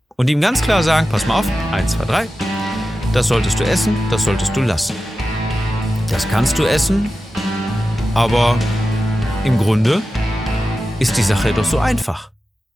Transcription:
0.55 fingered electric bass A1, overdriven electric guitar A2, kick, open hi-hat
0.85 fingered electric bass A1, overdriven electric guitar A2, open hi-hat
1.17 fingered electric bass G1, overdriven electric guitar G2, snare, open hi-hat
1.47 fingered electric bass E2, overdriven electric guitar E3, kick, open hi-hat
1.78 fingered electric bass A1, overdriven electric guitar A2, kick, open hi-hat
2.10 muted overdriven electric guitar stroke, muted fingered electric bass stroke, open hi-hat
2.40 fingered electric bass G2, overdriven electric guitar G3, snare, open hi-hat
2.71 fingered electric bass A1, overdriven electric guitar A2, open hi-hat
3.03 fingered electric bass A1, overdriven electric guitar A2, kick, open hi-hat
3.33 fingered electric bass A1, overdriven electric guitar A2, kick, open hi-hat
3.65 snare, open hi-hat
3.96 open hi-hat
4.26 fingered electric bass G1, overdriven electric guitar G2, kick, open hi-hat
4.58 open hi-hat
4.89 snare, open hi-hat
5.05 snare
5.19 fingered electric bass A1, overdriven electric guitar A2, kick, open hi-hat
5.50 fingered electric bass A1, overdriven electric guitar A2, kick, open hi-hat
5.82 fingered electric bass A1, overdriven electric guitar A2, open hi-hat
6.13 fingered electric bass G1, overdriven electric guitar G2, snare, open hi-hat
6.43 fingered electric bass E2, overdriven electric guitar E3, kick, open hi-hat
6.74 fingered electric bass A1, overdriven electric guitar A2, kick, open hi-hat
7.06 muted fingered electric bass stroke, muted overdriven electric guitar stroke, open hi-hat
7.36 fingered electric bass G2, overdriven electric guitar G3, snare, open hi-hat
7.53 snare
7.67 fingered electric bass A1, overdriven electric guitar A2, open hi-hat
7.98 fingered electric bass A1, overdriven electric guitar A2, kick, open hi-hat
8.29 fingered electric bass A1, overdriven electric guitar A2, kick, open hi-hat
8.61 snare, open hi-hat
8.92 open hi-hat
9.22 fingered electric bass G1, overdriven electric guitar G2, kick, open hi-hat
9.53 open hi-hat
9.84 snare, open hi-hat
10.15 fingered electric bass A1, overdriven electric guitar A2, kick, open hi-hat
10.46 fingered electric bass A1, overdriven electric guitar A2, kick, open hi-hat
10.77 fingered electric bass A1, overdriven electric guitar A2, open hi-hat
11.08 fingered electric bass G1, overdriven electric guitar G2, snare, open hi-hat
11.39 fingered electric bass E2, overdriven electric guitar E3, kick, open hi-hat
11.70 fingered electric bass A1, overdriven electric guitar A2, kick, open hi-hat

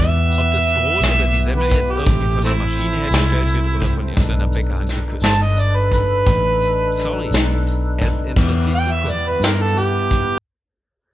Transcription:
Already playing: fingered electric bass E2, tonewheel organ B3 E4 G4 B4
0.00 harmonica E5
0.32 closed hi-hat
0.66 closed hi-hat
1.00 fingered electric bass B1, snare, closed hi-hat
1.36 closed hi-hat
1.57 harmonica B4
1.71 kick, closed hi-hat
1.91 harmonica G4
2.06 fingered electric bass A1, tonewheel organ C4 E4 A4 C5, kick, closed hi-hat
2.41 harmonica A3 C4 E4, closed hi-hat
2.77 closed hi-hat
3.11 fingered electric bass C2, snare, closed hi-hat
3.47 closed hi-hat
3.82 kick, closed hi-hat
4.16 fingered electric bass B1, tonewheel organ D4 D#4 A4 B4, kick, closed hi-hat
4.52 closed hi-hat
4.87 snare, closed hi-hat
5.21 fingered electric bass G1, harmonica C5 E5 A5, snare, closed hi-hat
5.42 harmonica D#5
5.56 harmonica D5, closed hi-hat
5.77 harmonica B4
5.92 harmonica B4, kick, closed hi-hat
6.26 fingered electric bass A1, kick, closed hi-hat
6.61 closed hi-hat
6.97 snare, closed hi-hat
7.31 fingered electric bass B1, snare, closed hi-hat
7.67 closed hi-hat
8.02 kick, closed hi-hat
8.36 fingered electric bass E2, tonewheel organ B3 E4 G4 B4, kick, crash
8.72 harmonica G5, closed hi-hat
8.92 harmonica E5
9.06 closed hi-hat
9.10 harmonica D5
9.28 harmonica B4
9.40 fingered electric bass G2, snare, closed hi-hat
9.44 harmonica A#4
9.62 harmonica A4
9.77 harmonica G4, closed hi-hat
10.11 kick, closed hi-hat

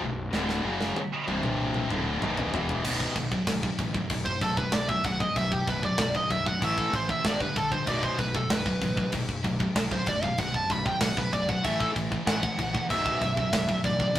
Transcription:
0.01 fingered electric bass B0, distorted electric guitar B1 F#2
0.33 fingered electric bass D1, distorted electric guitar D2 A2 D3, snare
0.49 snare
0.64 fingered electric bass F#1, distorted electric guitar F#2 C#3 F#3
0.81 snare
0.96 muted distorted electric guitar stroke, muted fingered electric bass stroke, high tom
1.28 fingered electric bass C1, distorted electric guitar C2 G2 C3, high tom
1.43 mid tom
1.74 mid tom
1.90 fingered electric bass D1, distorted electric guitar D2 A2 D3, mid tom
2.22 fingered electric bass B0, distorted electric guitar B1 F#2 B2, mid tom
2.37 floor tom
2.53 fingered electric bass E1, distorted electric guitar E2 B2 E3, floor tom
2.69 floor tom
2.84 fingered electric bass B0, distorted electric guitar B1 F#2 B2, kick, crash
3.00 kick
3.16 fingered electric bass B0, distorted electric guitar B1 F#2, kick, crash
3.32 distorted electric guitar B1 F#2, kick
3.47 fingered electric bass B0, distorted electric guitar B1 F#2, kick, snare, crash
3.63 distorted electric guitar B1 F#2, kick
3.79 fingered electric bass A1, distorted electric guitar B1 F#2, kick, crash
3.94 distorted electric guitar B1 F#2, kick
4.10 fingered electric bass F#1, distorted electric guitar B1 F#2, kick, crash
4.25 lead electric guitar C5, kick
4.41 fingered electric bass B0, distorted electric guitar B1 F#2, lead electric guitar A4, kick, crash
4.57 distorted electric guitar B1 F#2, lead electric guitar B4, kick
4.72 fingered electric bass B0, distorted electric guitar B1 F#2, lead electric guitar D5, kick, snare, crash
4.89 distorted electric guitar B1 F#2, lead electric guitar E5, kick
5.04 fingered electric bass B0, distorted electric guitar B1 F#2, lead electric guitar F#5, kick, crash
5.20 distorted electric guitar B1 F#2, lead electric guitar D#5, kick
5.36 fingered electric bass B0, distorted electric guitar B1 F#2, lead electric guitar E5, kick, crash
5.52 lead electric guitar G4, kick
5.67 fingered electric bass B0, distorted electric guitar B1 F#2, lead electric guitar B4, kick, crash
5.82 distorted electric guitar B1 F#2, lead electric guitar D5, kick
5.98 fingered electric bass B0, distorted electric guitar B1 F#2, lead electric guitar D5, kick, snare, crash
6.14 distorted electric guitar B1 F#2, lead electric guitar D#5, kick
6.30 fingered electric bass B0, distorted electric guitar B1 F#2, lead electric guitar E5, kick, crash
6.46 distorted electric guitar B1 F#2, lead electric guitar F#5, kick
6.61 fingered electric bass A1, distorted electric guitar A2 E3 A3, lead electric guitar E5, kick, crash
6.78 lead electric guitar A4, kick
6.93 fingered electric bass A1, distorted electric guitar A2 E3, lead electric guitar C5, kick, crash
7.09 distorted electric guitar A2 E3, lead electric guitar E5, kick
7.24 fingered electric bass G1, distorted electric guitar G2 D3 G3, lead electric guitar D5, kick, snare, crash
7.40 distorted electric guitar G2 D3, lead electric guitar B4, kick
7.56 fingered electric bass A#1, distorted electric guitar G2 D3, lead electric guitar A4, kick, crash
7.72 distorted electric guitar G2 D3, lead electric guitar C5, kick
7.86 fingered electric bass B0, distorted electric guitar B1 F#2 B2, lead electric guitar D5, kick, crash
8.03 lead electric guitar C5, kick
8.18 fingered electric bass B0, distorted electric guitar B1 F#2, lead electric guitar B4, kick, crash
8.34 distorted electric guitar B1 F#2, lead electric guitar A4, kick
8.50 fingered electric bass B0, distorted electric guitar B1 F#2, lead electric guitar B4, kick, snare, crash
8.66 distorted electric guitar B1 F#2, kick
8.81 fingered electric bass A1, distorted electric guitar B1 F#2, kick, crash
8.97 distorted electric guitar B1 F#2, kick
9.12 fingered electric bass F#1, distorted electric guitar B1 F#2, kick, crash
9.29 kick
9.44 fingered electric bass B0, distorted electric guitar B1 F#2, kick, crash
9.60 distorted electric guitar B1 F#2, kick
9.75 fingered electric bass B0, distorted electric guitar B1 F#2, kick, snare, crash
9.91 distorted electric guitar B1 F#2, lead electric guitar C5, kick
10.06 fingered electric bass B0, distorted electric guitar B1 F#2, lead electric guitar D5, kick, crash
10.23 distorted electric guitar B1 F#2, lead electric guitar F5, kick
10.38 fingered electric bass B0, distorted electric guitar B1 F#2, lead electric guitar F#5, kick, crash
10.54 lead electric guitar A5, kick
10.70 fingered electric bass B0, distorted electric guitar B1 F#2, lead electric guitar B5, kick, crash
10.86 distorted electric guitar B1 F#2, lead electric guitar G5, kick
11.01 fingered electric bass B0, distorted electric guitar B1 F#2, lead electric guitar F#5, kick, snare, crash
11.17 distorted electric guitar B1 F#2, lead electric guitar B4, kick
11.33 fingered electric bass B0, distorted electric guitar B1 F#2, lead electric guitar D5, kick, crash
11.49 distorted electric guitar B1 F#2, lead electric guitar F#5, kick
11.64 fingered electric bass A1, distorted electric guitar A2 E3 A3, lead electric guitar E5, kick, crash
11.80 lead electric guitar A4, kick
11.96 fingered electric bass A1, distorted electric guitar A2 E3, kick, crash
12.11 distorted electric guitar A2 E3, kick
12.26 fingered electric bass A1, distorted electric guitar A2 E3 A3, lead electric guitar F#5, kick, snare, crash
12.42 distorted electric guitar A2 E3, kick
12.58 fingered electric bass A#1, distorted electric guitar A2 E3, kick, crash
12.73 distorted electric guitar A2 E3, kick
12.89 fingered electric bass B0, distorted electric guitar B1 F#2 B2, lead electric guitar E5, kick, crash
13.06 kick
13.21 fingered electric bass B0, distorted electric guitar B1 F#2, kick, crash
13.37 distorted electric guitar B1 F#2, kick
13.53 fingered electric bass B0, distorted electric guitar B1 F#2, kick, snare, crash
13.68 distorted electric guitar B1 F#2, kick
13.84 fingered electric bass A1, distorted electric guitar B1 F#2, lead electric guitar D5, kick, crash
13.99 distorted electric guitar B1 F#2, kick
14.15 fingered electric bass F#1, distorted electric guitar B1, kick, crash

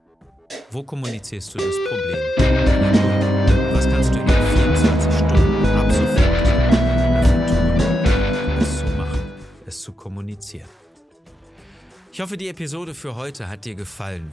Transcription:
0.50 closed hi-hat
1.04 closed hi-hat
1.58 lead electric guitar G4, closed hi-hat
1.86 lead electric guitar B4
2.14 lead electric guitar C5
2.37 fingered electric bass C2, overdriven electric guitar C3 G3 C4 D#4, harmonium G3 C4 D#4 G4 C5, kick, closed hi-hat
2.66 lead electric guitar D5, kick, closed hi-hat
2.81 fingered electric bass G2
2.93 lead electric guitar D#5, snare, closed hi-hat
3.21 lead electric guitar D5, closed hi-hat
3.47 lead electric guitar C5, kick, closed hi-hat
3.74 fingered electric bass C2, closed hi-hat
4.02 fingered electric bass B1, closed hi-hat
4.27 fingered electric bass G#1, overdriven electric guitar G#2 D#3 G#3 B3 D#4, harmonium G#3 B3 G#4 B4, lead electric guitar B4, kick, closed hi-hat
4.56 kick, closed hi-hat
4.70 fingered electric bass D#2
4.83 snare, closed hi-hat
5.11 snare, closed hi-hat
5.35 lead electric guitar G4, kick, closed hi-hat
5.64 fingered electric bass G#1, lead electric guitar B4, closed hi-hat
5.90 fingered electric bass D#2, lead electric guitar C5, snare, closed hi-hat
6.16 fingered electric bass E1, overdriven electric guitar E3 G3 B3 E4, harmonium G3 E4 G4, lead electric guitar D5, kick, closed hi-hat
6.45 kick, closed hi-hat
6.58 fingered electric bass B1
6.70 lead electric guitar E5, snare, closed hi-hat
6.98 closed hi-hat
7.23 lead electric guitar D5, kick, closed hi-hat
7.51 fingered electric bass E1, closed hi-hat
7.79 fingered electric bass F#1, lead electric guitar C#5, snare, closed hi-hat
8.04 fingered electric bass G1, overdriven electric guitar G2 D3 G3 B3 D4, harmonium D4, lead electric guitar B4, kick, closed hi-hat
8.33 closed hi-hat
8.47 fingered electric bass D2
8.60 snare, closed hi-hat
8.87 kick, closed hi-hat
9.13 kick, closed hi-hat
9.41 fingered electric bass G1, closed hi-hat
9.68 fingered electric bass D2, closed hi-hat

